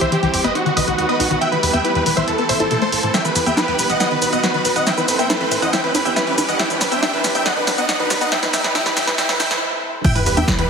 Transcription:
Already playing: E3 G3 C4 G4 C5, riser
0.01 C2 E3 C5 E5, closed hi-hat
0.12 E3 G4, closed hi-hat
0.23 C2 E3 G4, closed hi-hat
0.33 G1 E2 G4, open hi-hat
0.44 G1 B3 B4 D#5, closed hi-hat
0.55 D#3 F#3 B3 D#4 F#4 B4, closed hi-hat
0.66 D#3 F#4, closed hi-hat
0.77 B1 D#3 B4 D#5, open hi-hat
0.87 B1 D#3 F#4, closed hi-hat
0.98 D#2 F#4, closed hi-hat
1.09 B3 B4 D#5, closed hi-hat
1.19 B1 D#4 F#4, open hi-hat
1.30 B1 D#3 F#4, closed hi-hat
1.41 E3 G3 G4 E5 G5, closed hi-hat
1.52 E3 B4, closed hi-hat
1.63 E2 B4, open hi-hat
1.73 E2 B3 E5 G5, closed hi-hat
1.84 E4 B4, closed hi-hat
1.95 E2 E3 B4, closed hi-hat
2.06 E1 E3 B4, open hi-hat
2.17 B1 E3 C5 E5, closed hi-hat
2.28 E2 A3 C4 A4 C5, closed hi-hat
2.38 B3 A4, closed hi-hat
2.49 A1 B2 C5 E5, open hi-hat
2.60 A1 E4 A4, closed hi-hat
2.71 B2 A4, closed hi-hat
2.82 A3 A4 C5, closed hi-hat
2.92 A1 E3 A4, open hi-hat
3.03 A2 E3 A4, closed hi-hat
3.14 E3 G3 B3 G4 B4 E5 G5, snare, closed hi-hat, shaker
3.25 E3 B4, closed hi-hat, shaker
3.36 E2 B4, open hi-hat, shaker
3.46 E2 B3 E5 G5, closed hi-hat, shaker
3.57 E4 B4, snare, closed hi-hat, high conga, shaker
3.68 E2 E3 B4, closed hi-hat
3.79 E1 E3 B4, open hi-hat, shaker
3.89 B1 E3 D#5 F#5, closed hi-hat, shaker
4.00 D#3 F#3 F#4 D#5 F#5, snare, closed hi-hat, shaker
4.11 D#3 B4, closed hi-hat
4.22 B1 D#2 B4, open hi-hat, shaker
4.33 B1 B3 D#5 F#5, closed hi-hat, shaker
4.43 D#4 B4, snare, closed hi-hat, shaker
4.54 D#3 B4, closed hi-hat
4.65 B1 D#3 B4, open hi-hat, shaker
4.76 B1 D#3 D#5 F#5, closed hi-hat, shaker
4.86 E3 A3 C4 A4 C5 E5 G5, snare, closed hi-hat, shaker
4.97 E3 B4, closed hi-hat, shaker
5.08 A1 E2 B4, open hi-hat, shaker
5.19 A1 B3 E5 G5, closed hi-hat, shaker
5.30 E4 B4, snare, closed hi-hat, high conga, shaker
5.41 A1 E3 B4, closed hi-hat
5.51 A2 E3 B4, open hi-hat, shaker
5.62 E2 E3 D#5 F#5, closed hi-hat, shaker
5.73 E3 G3 B3 G4 B4 E5 G5, snare, closed hi-hat, shaker
5.84 E3 B4, closed hi-hat
5.94 E2 B4, open hi-hat, high conga, shaker
6.05 E2 B3 E5 G5, closed hi-hat, shaker
6.16 E4 B4, snare, closed hi-hat, shaker
6.27 E3 B4, closed hi-hat
6.38 E2 E3 B4, open hi-hat, high conga, shaker
6.48 E2 E3 D#5 F#5, closed hi-hat, shaker
6.59 E3 G3 C4 C5 E5 G5, snare, closed hi-hat, shaker
6.70 E3 B4, closed hi-hat, shaker
6.81 C2 E2 B4, snare, open hi-hat, shaker
6.91 C2 B3 E5 G5, closed hi-hat, shaker
7.02 E3 E5 G5, snare, closed hi-hat, high conga, shaker
7.13 C2 E3 B4, closed hi-hat
7.24 G1 E2 B4, snare, open hi-hat, shaker
7.35 G1 B3 E5 G5, closed hi-hat, shaker
7.46 D#3 F#3 B3 F#4 B4 D#5 F#5, snare, closed hi-hat, shaker
7.56 D#3 B4, closed hi-hat
7.67 B1 D#2 B4, snare, open hi-hat, shaker
7.78 B1 B3 D#5 F#5, closed hi-hat, shaker
7.89 D#3 D#5 F#5, snare, closed hi-hat, shaker
8.00 D#3 B4, closed hi-hat
8.10 B1 D#2 B4, snare, open hi-hat, shaker
8.21 B1 B3 D#5 F#5, closed hi-hat, shaker
8.32 E3 G3 G4 E5 G5, snare, closed hi-hat, shaker
8.43 E3 B4, snare, closed hi-hat, shaker
8.53 E2 E3 E5 G5, snare, open hi-hat, shaker
8.64 E2 E3 B4, snare, closed hi-hat, shaker
8.75 E3 E5 G5, snare, closed hi-hat, high conga, shaker
8.86 E2 E3 B4, snare, closed hi-hat, shaker
8.97 E1 E3 E5 G5, snare, open hi-hat, shaker
9.07 B1 E3 B4, snare, closed hi-hat, shaker
9.18 E3 A3 C4 A4 C5 E5 G5, snare, closed hi-hat, shaker
9.29 E3 B4, snare, open hi-hat, shaker
9.40 A1 E3 E5 G5, snare, open hi-hat, high conga, shaker
9.50 A1 E3 B4, snare, closed hi-hat, shaker
10.04 E3 G3 B3 G4 B4 E5 G5, kick, closed hi-hat, crash, sub drop, shaker
10.15 E3 B4, closed hi-hat, shaker
10.26 E2 B4, open hi-hat, shaker
10.37 E2 B3 E5 G5, closed hi-hat, high conga, shaker
10.48 E4 B4, kick, snare, closed hi-hat, shaker
10.58 E2 E3 B4, closed hi-hat

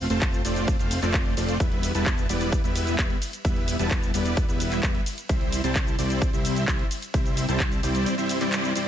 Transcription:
0.10 F1 A3 C4 F4 C5 A5, closed hi-hat, cabasa
0.22 kick, clap, closed hi-hat, ride, cabasa
0.33 closed hi-hat, cabasa
0.45 F1 A3 C4 F4 C5 D5, open hi-hat, ride, cabasa
0.56 closed hi-hat, cabasa
0.68 kick, closed hi-hat, ride, cabasa
0.79 F1 A3 C4 F4 C5 F5, closed hi-hat, cabasa
0.91 open hi-hat, ride, cabasa
1.02 F1 A3 C4 F4 C5 D5, clap, closed hi-hat, cabasa
1.14 kick, clap, closed hi-hat, ride, cabasa
1.26 closed hi-hat
1.37 F1 A3 C4 F4 C5 D5, open hi-hat, ride, cabasa
1.49 closed hi-hat, cabasa
1.60 E4 E5, kick, closed hi-hat, ride, cabasa
1.72 closed hi-hat
1.83 open hi-hat, ride, cabasa
1.95 E1 G3 B3 E4 B4 A5, closed hi-hat, cabasa
2.06 kick, clap, closed hi-hat, ride, cabasa
2.18 closed hi-hat, cabasa
2.29 E1 G3 B3 E4 B4 D5, open hi-hat, ride, cabasa
2.41 closed hi-hat, cabasa
2.52 kick, closed hi-hat, ride, cabasa
2.64 E1 G3 B3 E4 B4 E5, closed hi-hat, cabasa
2.76 open hi-hat, ride, cabasa
2.87 closed hi-hat, cabasa
2.99 G3, kick, clap, closed hi-hat, ride, cabasa
3.10 closed hi-hat
3.22 open hi-hat, ride, cabasa
3.33 closed hi-hat, cabasa
3.45 E1 G3 B3 E4 B4 E5, kick, closed hi-hat, ride, cabasa
3.56 closed hi-hat
3.68 open hi-hat, ride, cabasa
3.79 E1 G3 B3 E4 B4 A5, closed hi-hat, cabasa
3.91 kick, clap, closed hi-hat, ride, cabasa
4.03 closed hi-hat, cabasa
4.14 E1 G3 B3 E4 B4 D5, open hi-hat, ride, cabasa
4.26 closed hi-hat, cabasa
4.37 kick, closed hi-hat, ride, cabasa
4.49 E1 G3 B3 E4 B4 E5, closed hi-hat, cabasa
4.60 open hi-hat, ride, cabasa
4.72 clap, closed hi-hat, cabasa
4.83 E1 G3 B3 E4 B4, kick, clap, closed hi-hat, ride, cabasa
4.95 closed hi-hat
5.06 open hi-hat, ride, cabasa
5.18 closed hi-hat, cabasa
5.29 C2 G3 C4 E4 C5 E5, kick, closed hi-hat, ride, cabasa
5.41 closed hi-hat
5.52 open hi-hat, ride, cabasa
5.64 C2 G3 C4 E4 C5 A5, closed hi-hat, cabasa
5.76 kick, clap, closed hi-hat, ride, cabasa
5.87 closed hi-hat, cabasa
5.99 C2 G3 C4 E4 C5 D5, open hi-hat, ride, cabasa
6.10 closed hi-hat, cabasa
6.22 kick, closed hi-hat, ride, cabasa
6.33 C2 G3 C4 E4 C5 E5, closed hi-hat, cabasa
6.45 open hi-hat, ride, cabasa
6.56 closed hi-hat, cabasa
6.68 G3, kick, clap, closed hi-hat, ride, cabasa
6.79 closed hi-hat
6.91 open hi-hat, ride, cabasa
7.02 closed hi-hat, cabasa
7.14 C2 G3 C4 E4 C5 E5, kick, closed hi-hat, ride, cabasa
7.26 closed hi-hat, cabasa
7.37 open hi-hat, ride, cabasa
7.49 C2 G3 C4 E4 C5 A5, closed hi-hat, cabasa
7.60 kick, clap, closed hi-hat, ride, cabasa
7.72 closed hi-hat, cabasa
7.83 C2 G3 C4 E4 C5 D5, open hi-hat, ride, cabasa
7.95 closed hi-hat, cabasa
8.06 closed hi-hat, ride, cabasa
8.18 G3 C4 E4 C5 E5, closed hi-hat, cabasa
8.29 open hi-hat, ride, cabasa
8.41 G3 C4 E4 C5 D5, clap, closed hi-hat, cabasa
8.53 clap, closed hi-hat, ride, cabasa
8.64 closed hi-hat, cabasa
8.76 G3 C4 E4 C5 D5, open hi-hat, ride, cabasa

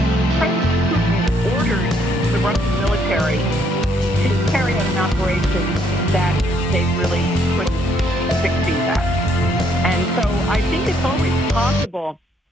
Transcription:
Already playing: F3 A3 C4 A4 C5 E5 G5 A5
0.00 C2 F3 A3
0.31 A3 E4
0.62 F1 A3 C4
0.94 A1 F3 E4
1.26 A#1 A#2 G4 A#4 D5 A#5, kick, open hi-hat
1.58 A#1 G3, open hi-hat
1.91 A#1 D3, snare, open hi-hat
2.23 A#1 G3 C4, open hi-hat
2.53 A#1 D3 G3 D5, kick, open hi-hat
2.84 G3 F4, kick, open hi-hat
3.17 A#1 G3 C4 C5, snare, open hi-hat
3.50 D3 G4 B4, open hi-hat
3.82 G1 G2 F5 B5 D6, kick, open hi-hat
4.00 snare
4.14 G1 F3, open hi-hat
4.46 G1 D3 F3, snare, open hi-hat
4.79 G3 B3, open hi-hat
5.10 D2 F3, kick, open hi-hat
5.43 G3 D4, kick, open hi-hat
5.75 G1 F3 B3, snare, open hi-hat
6.07 G1 D3 G4, open hi-hat
6.36 F3 A4 A5 C6 E6, open hi-hat
6.40 F1 F2, kick
6.70 F1, open hi-hat
7.03 F1 C3 F3, snare, open hi-hat
7.34 F1 A3 C4, open hi-hat
7.66 F1 F3 C5, kick, open hi-hat
7.99 C4, kick, open hi-hat
8.29 F1 E4 E5, snare, open hi-hat
8.62 C3 A4, open hi-hat
8.94 F1 F2 F3 F5 F6, kick, open hi-hat
9.26 F1, open hi-hat
9.58 F1 C3 F3, snare, open hi-hat
9.91 A3 C4, open hi-hat
10.22 C2 F3, kick, open hi-hat
10.54 C4, kick, open hi-hat
10.86 F1 E4, snare, open hi-hat
11.18 F1 C3 A4, open hi-hat
11.48 G1 G2 D3 G3 A#3 D4 F4 D5 G5 A#5, kick, crash
11.53 G3
11.66 D3 G3
11.80 G1 G2 D3 G3 A#3 D4, crash

